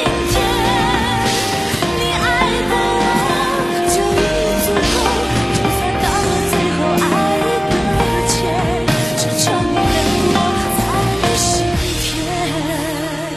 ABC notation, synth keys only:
X:1
M:4/4
L:1/8
Q:1/4=102
K:Bb
V:1 name="Synth keys"
[B,DF]8 | [A,CF]8 | [B,DF]6 [B,DF]2 | [B,EG]8 |
[B,DF]8 |]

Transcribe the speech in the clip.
天。你爱过我就已足够，就算到了最后爱搁浅，只求你留我在你心田。